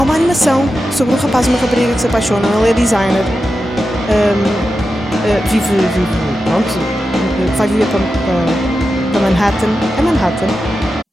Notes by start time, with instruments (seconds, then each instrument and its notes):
0.07 picked electric bass G1, distorted electric guitar G2 D3 G3 B3 D4 G4, kick, open hi-hat
0.26 picked electric bass G1, distorted electric guitar G2 D3
0.41 picked electric bass G1, distorted electric guitar G2 D3, snare, open hi-hat
0.59 picked electric bass G1, distorted electric guitar G2 D3
0.67 kick
0.75 picked electric bass G1, distorted electric guitar G2 D3 G3, kick, snare
0.93 picked electric bass G1, distorted electric guitar G2 D3
1.09 picked electric bass G1, distorted electric guitar G2 D3, snare
1.26 picked electric bass A#1, distorted electric guitar G2 D3 G3 B3 D4 G4, snare
1.42 picked electric bass B1, distorted electric guitar B2 F#3 B3, overdriven electric guitar B4, kick, crash
1.60 picked electric bass B1, overdriven electric guitar B4
1.76 picked electric bass B1, snare, crash
1.93 picked electric bass B1, kick
2.09 picked electric bass B1, overdriven electric guitar E5, kick, crash
2.27 picked electric bass B1, overdriven electric guitar D5
2.43 picked electric bass F#2, overdriven electric guitar D5, snare, crash
2.60 distorted electric guitar B2 F#3 B3, overdriven electric guitar E5, kick
2.76 picked electric bass B1, distorted electric guitar B2 F#3 B3, kick, crash
2.94 overdriven electric guitar D5
3.10 picked electric bass B1, snare, crash
3.27 picked electric bass F#1, overdriven electric guitar B4, kick
3.43 picked electric bass B1, kick, crash
3.61 picked electric bass B1
3.77 picked electric bass B1, snare, crash
3.94 picked electric bass E2, distorted electric guitar B2 F#3 B3, kick
4.11 picked electric bass D1, distorted electric guitar D2 A2 D3, overdriven electric guitar D5, kick, crash
4.28 picked electric bass D1, overdriven electric guitar C5
4.44 picked electric bass D1, snare, crash
4.62 picked electric bass D1, kick
4.79 picked electric bass D1, overdriven electric guitar D5, kick, crash
4.95 picked electric bass D1
5.12 picked electric bass A1, snare, crash
5.29 distorted electric guitar D2 A2 D3, overdriven electric guitar F#5, kick
5.45 picked electric bass D1, distorted electric guitar D2 A2 D3, overdriven electric guitar F#5, kick, crash
5.79 picked electric bass D1, overdriven electric guitar E5, snare, crash
5.96 picked electric bass A1, overdriven electric guitar D5, kick
6.13 picked electric bass D1, overdriven electric guitar D5, kick, crash
6.30 picked electric bass D1
6.46 picked electric bass B1, snare, crash
6.63 picked electric bass C2, distorted electric guitar C3 G3 C4, snare
6.80 picked electric bass C2, distorted electric guitar C3 G3 C4 E4 G4 C5, overdriven electric guitar C5, crash
6.97 picked electric bass C2, overdriven electric guitar C5
7.14 picked electric bass C2, snare, crash
7.30 picked electric bass C2, kick
7.47 picked electric bass C2, overdriven electric guitar E5, kick, crash
7.64 picked electric bass C2, overdriven electric guitar D5
7.81 picked electric bass G1, distorted electric guitar C3 G3 C4, overdriven electric guitar D5, snare, crash
7.97 distorted electric guitar C3 G3 C4 E4 G4 C5, overdriven electric guitar E5, kick
8.13 picked electric bass C2, distorted electric guitar C3 G3 C4 E4 G4 C5, kick, crash
8.32 overdriven electric guitar D5
8.47 picked electric bass C2, snare, crash
8.64 picked electric bass G1, overdriven electric guitar C5, kick
8.81 picked electric bass C2, kick, crash
8.98 picked electric bass C2
9.14 picked electric bass C2, distorted electric guitar C3 G3 C4, snare, crash
9.31 picked electric bass C2, distorted electric guitar C3 G3 C4 E4 G4 C5, kick
9.47 picked electric bass D1, distorted electric guitar D2 A2 D3 A3 F#4, overdriven electric guitar A4, kick, crash
9.66 picked electric bass D1, overdriven electric guitar A4
9.82 picked electric bass D1, snare, crash
9.98 picked electric bass D1, kick
10.15 picked electric bass D1, overdriven electric guitar E5, kick, crash
10.32 picked electric bass D1
10.48 picked electric bass A1, snare, crash
10.64 distorted electric guitar D2 A2 D3 A3 F#4, overdriven electric guitar D5, kick
10.81 picked electric bass D1, distorted electric guitar D2 A2 D3 A3 F#4, overdriven electric guitar D5, kick, crash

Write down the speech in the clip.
uma animação sobre um rapaz e uma rapariga que se apaixonam. Ele é designer. Um, uh, eh, vive, vive, pronto, uh, vai viver para pa, pa Manhattan. É Manhattan?